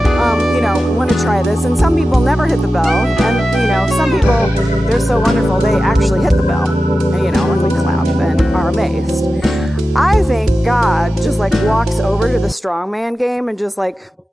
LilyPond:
<<
  \new Staff \with { instrumentName = "Harmonica" } { \time 12/8 \key a \mixolydian \tempo 4. = 58 d''4. r2 r8 g''16 e''16 g''16 e''16 g''16 e''16 cis''8 | r1. | r1. | }
  \new Staff \with { instrumentName = "Tonewheel organ" } { \time 12/8 \key a \mixolydian <dis' g' a'>8 <d' fis' gis'>1~ <d' fis' gis'>4. | g''8 e''8 c''8 <gis' a'>4. c''8 a'8 a'8 g'8 <c' e'>4~ | <c' e'>4 r1 r4 | }
  \new Staff \with { instrumentName = "Tonewheel organ" } { \clef bass \time 12/8 \key a \mixolydian r1. | <cis g b'>1. | <e fis c'>4. r1 r8 | }
  \new Staff \with { instrumentName = "Tine electric piano" } { \time 12/8 \key a \mixolydian << { r1. | r1. | r1 r4 a''16 g''16 fis''8 | } \\ { <d' fis' gis'>8 <d' fis' b'>8 <d' fis' b'>8 <d' fis' gis'>8 <d' fis' gis'>8 <d' fis' gis'>8 <d' fis' gis'>8 <d' fis' gis'>8 <d' fis' b'>8 <d' fis' b'>8 <d' fis' b'>8 <d' fis' gis'>8 | <cis' g' b'>8 <cis' g' a'>8 <cis' g' b'>8 <cis' g' b'>8 <cis' g' cis''>8 <cis' g' b'>8 <cis' g' b'>8 <cis' g' b'>8 <cis' g' b'>8 <cis' g' b'>8 <cis' g' b'>8 <cis' g' b'>8 | <e' fis' c''>8 <e' fis' c''>8 <e' fis' c''>8 <e' fis' d''>8 <e' fis' a'>8 <e' fis' c''>8 <e' fis' c''>8 <e' fis' c''>8 <e' fis' c''>8 <e' fis' d''>8 <e' fis' c''>8 <e' fis' c''>8 | } >> }
  \new Staff \with { instrumentName = "Clean electric guitar" } { \time 12/8 \key a \mixolydian <e b d' gis'>8 r4 <e b d' gis'>8 r2 r8 <e b d' gis'>8 r4 | <a, g cis' e'>8 r4 <a, g cis' e'>8 r2 r8 <a, g cis' e'>8 r4 | <d a c' fis'>8 r4 <d a c' fis'>8 r2 r8 <d a c' fis'>8 r4 | }
  \new Staff \with { instrumentName = "Fingered electric bass" } { \clef bass \time 12/8 \key a \mixolydian e,4. e,4. b,,4. b,,4. | a,,4. a,,4. e,4. e,4. | d,4. d,4. a,,4. a,,4. | }
  \new DrumStaff \with { instrumentName = "Drums" } \drummode { \time 12/8 <bd cymr>8 cymr8 <cymr sn>8 <cymr sn>8 cymr8 <bd cymr>8 <bd cymr>8 cymr8 cymr8 <cymr sn>8 cymr8 cymr8 | <cymc bd>8 cymr8 <cymr sn>8 <cymr sn>8 cymr8 <bd cymr>8 <bd cymr>8 cymr8 cymr8 <cymr sn>8 cymr8 <cymr sn>8 | <bd cymr>8 cymr8 cymr8 <cymr sn>8 cymr8 <bd cymr>8 <bd cymr>8 cymr8 cymr8 <cymr sn>8 cymr8 cymr8 | }
>>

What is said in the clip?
um, you know, want to try this. And some people never hit the bell. And, you know, some people, they're so wonderful, they actually hit the bell. And, you know, and we clap and are amazed. I think God just like walks over to the strongman game and just like